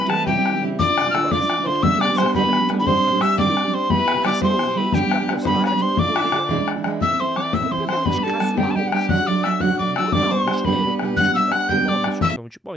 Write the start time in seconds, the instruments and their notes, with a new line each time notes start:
Already playing: fiddle B4, tin whistle B5
0.01 steel-string acoustic guitar G3 C4 E4
0.09 steel-string acoustic guitar E3 G3 C4 E4, tin whistle A5, bodhran
0.26 steel-string acoustic guitar C3 E3 G3 C4 E4, fiddle G4, tin whistle G5, bodhran
0.36 steel-string acoustic guitar G3 C4 E4
0.46 bodhran
0.53 steel-string acoustic guitar G3 C4 E4
0.62 steel-string acoustic guitar E3 G3 C4 E4
0.79 steel-string acoustic guitar D3 A3 D4 F4, fiddle D5, tin whistle D6, bodhran
0.88 steel-string acoustic guitar A3 D4 F4
0.98 bodhran
1.05 steel-string acoustic guitar A3 D4 F4
1.10 steel-string acoustic guitar D3, tin whistle E6 F6
1.15 steel-string acoustic guitar A3 D4 F4, bodhran
1.31 steel-string acoustic guitar D3 A3 D4 F4, fiddle D5, tin whistle D6, bodhran
1.40 steel-string acoustic guitar A3 D4 F4
1.50 bodhran
1.57 steel-string acoustic guitar A3 D4 F4
1.66 steel-string acoustic guitar D3 A3 D4 F4, fiddle C5, tin whistle C6
1.83 steel-string acoustic guitar G2 D3 G3 B3 D4 G4, fiddle E5, tin whistle E6, bodhran
1.92 steel-string acoustic guitar G3 B3 D4 G4
2.00 fiddle D5, tin whistle D6, bodhran
2.10 steel-string acoustic guitar G3 B3 D4 G4
2.17 steel-string acoustic guitar G3 B3 D4 G4, fiddle C5, tin whistle C6, bodhran
2.26 bodhran
2.34 steel-string acoustic guitar G2 D3 G3 B3 D4 G4, fiddle B4, tin whistle B5, bodhran
2.44 steel-string acoustic guitar G3 B3 D4 G4
2.53 bodhran
2.61 steel-string acoustic guitar G3 B3 D4 G4
2.69 steel-string acoustic guitar G3 B3 D4 G4, bodhran
2.80 tin whistle B5
2.86 steel-string acoustic guitar G2 D3 G3 C4 D4 G4, fiddle C5, tin whistle C6, bodhran
2.95 steel-string acoustic guitar G3 C4 D4 G4
3.12 steel-string acoustic guitar G3 C4 D4 G4
3.20 steel-string acoustic guitar G3 C4 D4 G4, fiddle E5, tin whistle E6, bodhran
3.38 steel-string acoustic guitar G2 D3 G3 C4 D4 G4, fiddle D5, tin whistle D6, bodhran
3.46 steel-string acoustic guitar G3 C4 D4 G4
3.57 bodhran
3.64 steel-string acoustic guitar G3 C4 D4 G4
3.69 steel-string acoustic guitar G3, tin whistle D6
3.73 steel-string acoustic guitar C4 D4 G4, fiddle C5, tin whistle C6
3.89 steel-string acoustic guitar G3 B3 E4 G4, fiddle B4, tin whistle B5, bodhran
3.98 steel-string acoustic guitar B3 E4 G4
4.08 bodhran
4.16 steel-string acoustic guitar B3 E4 G4
4.22 steel-string acoustic guitar G3 B3 E4, fiddle D5 E5, tin whistle D6, bodhran
4.27 steel-string acoustic guitar G4
4.42 steel-string acoustic guitar G3 B3 E4 G4, fiddle C5, tin whistle C6, bodhran
4.50 steel-string acoustic guitar B3 E4 G4
4.59 bodhran
4.67 steel-string acoustic guitar B3 E4 G4
4.75 steel-string acoustic guitar G3 B3 E4 G4, fiddle B4, tin whistle B5
4.92 steel-string acoustic guitar G2 D3 G3 B3 D4 G4, fiddle G4, tin whistle G5, bodhran
5.02 steel-string acoustic guitar G3 B3 D4 G4
5.11 bodhran
5.20 steel-string acoustic guitar G3 B3 D4 G4
5.29 steel-string acoustic guitar G3 B3 D4 G4, bodhran
5.42 steel-string acoustic guitar G2, fiddle C5, bodhran
5.46 steel-string acoustic guitar D3 G3 B3 D4 G4, fiddle B4, tin whistle B5
5.55 steel-string acoustic guitar G3 B3 D4 G4
5.64 fiddle B4, tin whistle B5, bodhran
5.72 steel-string acoustic guitar G3 B3 D4 G4
5.80 steel-string acoustic guitar G3 B3 D4 G4, fiddle C5, tin whistle C6
5.97 steel-string acoustic guitar D3 A3 D4 F4, fiddle D5, tin whistle D6, bodhran
6.07 steel-string acoustic guitar A3 D4 F4
6.16 fiddle E5, bodhran
6.21 steel-string acoustic guitar D4 F4, fiddle D5
6.26 steel-string acoustic guitar A3
6.32 steel-string acoustic guitar D3 A3 D4 F4, bodhran
6.39 fiddle C5
6.44 fiddle D5
6.49 steel-string acoustic guitar E2 B2 E3 G#3 D4 E4, bodhran
6.58 steel-string acoustic guitar E3 G#3 D4 E4
6.68 bodhran
6.76 steel-string acoustic guitar E3 G#3 D4 E4
6.84 steel-string acoustic guitar E3 G#3 D4 E4, bodhran
7.01 steel-string acoustic guitar A2 E3 A3 C4 E4, fiddle E5, tin whistle E6, bodhran
7.11 steel-string acoustic guitar A3 C4 E4
7.19 steel-string acoustic guitar E3 A3 C4 E4, fiddle C5, tin whistle C6
7.36 steel-string acoustic guitar E3 A3 C4 E4, fiddle D5, tin whistle D6, bodhran
7.53 steel-string acoustic guitar A2 E3 A3 C4 E4, fiddle E5, tin whistle E6, bodhran
7.61 steel-string acoustic guitar A3 C4 E4
7.71 steel-string acoustic guitar E3 A3 C4 E4, fiddle C5, tin whistle C6, bodhran
7.87 steel-string acoustic guitar E3 A3 C4 E4, fiddle C5, tin whistle C6, bodhran
8.05 steel-string acoustic guitar G2 D3 G3 B3 D4 G4, fiddle B4, tin whistle B5, bodhran
8.14 steel-string acoustic guitar G3 B3 D4 G4
8.23 steel-string acoustic guitar G3 B3 D4 G4, fiddle A4, tin whistle A5
8.40 steel-string acoustic guitar G3 B3 D4 G4, bodhran
8.57 steel-string acoustic guitar G2 D3 G3 B3 D4 G4, fiddle G4, tin whistle G5, bodhran
8.66 steel-string acoustic guitar G3 B3 D4 G4
8.71 tin whistle A5
8.75 steel-string acoustic guitar G3 B3 D4 G4, fiddle G4, tin whistle G5, bodhran
8.87 tin whistle F#5
8.92 steel-string acoustic guitar G3 B3 D4 G4, fiddle G4, tin whistle G5, bodhran
9.09 steel-string acoustic guitar D3 F#3 A3 D4 F#4, fiddle F#5, tin whistle F#6, bodhran
9.17 steel-string acoustic guitar A3 D4 F#4
9.27 steel-string acoustic guitar F#3 A3 D4 F#4, fiddle D5, tin whistle D6
9.43 steel-string acoustic guitar F#3 A3 D4 F#4, fiddle E5, tin whistle E6, bodhran
9.60 steel-string acoustic guitar D3 F#3 A3 D4 F#4, fiddle F#5, tin whistle F#6, bodhran
9.71 steel-string acoustic guitar A3 D4 F#4
9.79 steel-string acoustic guitar F#3 A3 D4 F#4, fiddle D5, tin whistle D6, bodhran
9.96 steel-string acoustic guitar F#3 A3 D4 F#4, tin whistle E6, bodhran
10.12 steel-string acoustic guitar G2 D3 G3 B3 D4 G4, fiddle D5, tin whistle D6, bodhran
10.23 steel-string acoustic guitar G3 B3 D4 G4
10.31 steel-string acoustic guitar G3 B3 D4 G4, fiddle C5, tin whistle C6
10.48 steel-string acoustic guitar G3 B3 D4 G4, bodhran
10.65 steel-string acoustic guitar G2 D3 G3 B3 D4 G4, fiddle B4, tin whistle B5, bodhran
10.75 steel-string acoustic guitar G3 B3 D4 G4
10.83 steel-string acoustic guitar G3 B3 D4 G4, bodhran
10.99 steel-string acoustic guitar G3 B3 D4, bodhran
11.04 steel-string acoustic guitar G4
11.17 steel-string acoustic guitar G2 D3 G3 B3 D4 G4, fiddle F#5, tin whistle F#6, bodhran
11.28 steel-string acoustic guitar G3 B3 D4 G4
11.35 steel-string acoustic guitar G3 B3 D4, fiddle E5, tin whistle E6
11.39 steel-string acoustic guitar G4
11.52 steel-string acoustic guitar G3 B3 D4 G4, fiddle F#5, tin whistle F#6, bodhran
11.68 steel-string acoustic guitar G2 D3 G3 B3 D4 G4, fiddle G5, tin whistle G6, bodhran
11.79 steel-string acoustic guitar G3 D4 G4
11.87 steel-string acoustic guitar G3 B3 D4 G4, fiddle D5, tin whistle D6, bodhran
12.04 steel-string acoustic guitar G3 B3 D4 G4, bodhran
12.21 steel-string acoustic guitar A2 E3 C4 E4 A4, fiddle E5, tin whistle E6, bodhran
12.31 steel-string acoustic guitar E4 A4